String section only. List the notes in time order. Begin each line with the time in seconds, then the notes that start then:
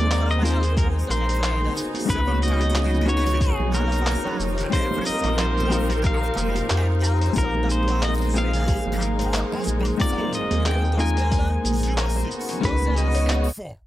Already playing: G#3 C4 D#4
1.76 C#3 B3 F#4
4.40 F3 G4 A#4
7.36 G#3 A#3
12.30 C#3 B3 F#4